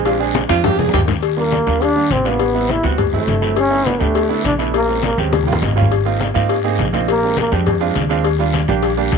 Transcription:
Already playing: A#1
0.05 G#3 C4 D4 F4, cowbell, high conga, long guiro
0.19 G#3 C4 D4 G#4, high conga
0.35 cowbell, high bongo, high conga, short guiro
0.48 F2 G#3 C4 D4 F4, high bongo, high conga, short guiro
0.63 G#3 C4 D4 F4 G4, cowbell, low bongo, high conga, low conga, long guiro
0.79 G#4, low bongo, high conga
0.89 high conga
0.93 D#2 G4, cowbell, low bongo, short guiro
0.98 low conga
1.08 low bongo, low conga, short guiro
1.23 cowbell, high conga, long guiro
1.37 G3 A#3 D4 F4, high conga
1.52 cowbell, high conga, short guiro
1.67 D#2 G3 A#3 D4 F4, high conga, short guiro
1.81 D4, cowbell, high conga, long guiro
1.95 G3 A#3 D4 G4, high conga
2.10 A1 C4, cowbell, high conga, short guiro
2.25 G3 A#3 B3 D4 F4, cowbell, short guiro
2.39 cowbell, high conga, long guiro
2.54 G3 B3 C4 E4, high conga
2.69 E4, cowbell, high conga, short guiro
2.83 D2 G3 B3 C4 F#4, high conga, short guiro
2.98 cowbell, high conga, low conga, long guiro
3.12 F#3 A3 C4 E4, high conga, low conga
3.27 G1, cowbell, high conga, short guiro
3.41 F#3 A3 C4 E4, high conga, short guiro
3.56 C#4, cowbell, high conga, long guiro
3.70 A3 B3 D4 E4, high conga
3.86 B3, cowbell, high conga, short guiro
3.99 D2 A3 B3 D4 G4, short guiro
4.15 cowbell, high conga, long guiro
4.29 A3 B3 D4 E4, high conga
4.44 A#1 D4, cowbell, high conga, short guiro
4.58 A3 B3 D4 E4, cowbell, short guiro
4.74 A#3, cowbell, high conga, long guiro
4.88 G#3 C4 C#4 F4, high conga
5.03 A#3, cowbell, high conga, short guiro
5.18 D#2 G#3 C4 C#4 G4, high conga, short guiro
5.33 cowbell, high conga, long guiro
5.43 G3, high conga
5.47 A#3 C#4 F4 G5
5.53 F5, low conga
5.62 G#1 D#5, cowbell, low conga, short guiro
5.72 G3 A#3 C#5, low conga
5.77 C#4 F4, short guiro
5.81 low conga
5.91 cowbell, high conga, long guiro
6.05 A#3 C4 D#4 F4, high conga
6.20 cowbell, high conga, short guiro
6.34 G#2 A#3 C4 D#4 F4, high conga, short guiro
6.49 cowbell, high conga, long guiro
6.64 A#3 C4 D#4 G#4, high conga
6.79 A#1, cowbell, high conga, short guiro
6.93 A#3 C4 D#4 F4, cowbell, high conga, short guiro
7.08 A#3, cowbell, long guiro
7.22 G#3 C4 D4 G4, high conga
7.37 A#3, cowbell, high conga, short guiro
7.51 F2 G#3 C4 D4 G4, high conga, short guiro
7.66 cowbell, high conga, low conga, long guiro
7.80 G#3 C4 D4 F4, high conga
7.95 D#2, cowbell, high conga, short guiro
8.09 G#3 C4 D4 F4, high conga, short guiro
8.24 cowbell, long guiro
8.39 G3 A#3 D4 F4, high conga
8.54 cowbell, high conga, short guiro
8.68 A#1 G3 A#3 D4 G4, short guiro
8.82 cowbell, high conga, long guiro
8.97 G3 A#3 D4 G4, high conga
9.12 D#2, cowbell, high conga, short guiro

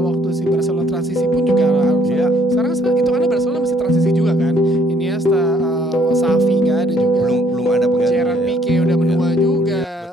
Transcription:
Already playing: E3 B3
0.46 G4
0.81 B3
1.16 B4
1.32 B3
1.49 G3 B4
1.83 B3
2.18 B4
2.52 B3
2.86 B4
3.03 B3
3.20 B4
3.38 B3
3.55 B4
3.89 E3 B3
4.06 G4
4.40 B3
4.57 G4
4.74 B3
5.25 G4
5.60 B3
5.93 B4
6.11 B3
6.28 G3 B4
6.62 B3
6.97 B4
7.31 B3
7.66 B4
7.83 B3
8.00 B4
8.17 B3
8.35 B4
8.69 E3 B3
8.86 G4
9.20 B3
9.37 G4
9.54 B3

